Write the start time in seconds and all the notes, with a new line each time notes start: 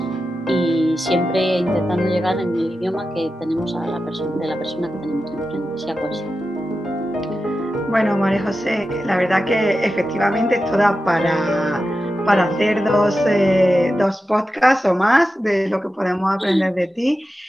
Already playing: A#2 E3 C4 G4 C5
0.47 C3 C5
1.06 D#3 C4 G4 F5
1.37 D#5
1.66 G#2 D#3 D#4 G#4 D5
1.98 C5
2.29 A#2 A#4
2.93 D#3 D#4 G4
3.56 A#2 F3 D4 F4
3.87 G#4
4.19 D#3 A#4
4.34 G3
4.48 A#3 C5
4.65 D#4
4.79 D#3
4.94 G3
5.09 A#3
5.24 D#4
5.38 D#3 A#4
5.53 G3
5.68 A#3
5.82 D#4
5.97 D#3 C5
6.11 G#3
6.26 C4
6.41 F4
6.56 D#3
6.71 G#3
6.85 C4 F5
7.00 F4
7.14 D#3 D#5
7.30 G#3
7.44 C4 G#4
7.59 F4
7.74 D3 A#4
7.89 A#3
8.02 F4 C5
8.18 A#3
8.32 D3
8.46 F4
8.61 A#3
8.76 F4
8.89 D3 A#4
9.04 A#3
9.18 F4
9.32 A#3
9.46 D#3 A#4
9.61 A#3
9.75 G4
9.89 A#3
10.03 D#3
10.18 G4
10.32 A#3 F5
10.48 G4
10.61 D#3 D#5
10.76 A#3
10.90 G4
11.05 A#3
11.19 F3 C5
11.34 A#3
11.47 G#4 D5
11.62 A#3
11.76 F3
11.90 G#4
12.04 A#3
12.18 G#4
12.32 D#3 C5
12.47 A#3
12.62 D#4
12.75 G4
12.88 D3 B4
13.03 D4
13.17 B3 D5
13.32 F4
13.47 D3
13.61 D4
13.76 B3
13.91 F4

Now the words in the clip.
y siempre intentando llegar en el idioma que tenemos a la de la persona que tenemos enfrente, sea cual sea. Bueno, María José, la verdad que efectivamente esto da para, para hacer dos, eh, dos, podcasts o más de lo que podemos aprender de ti.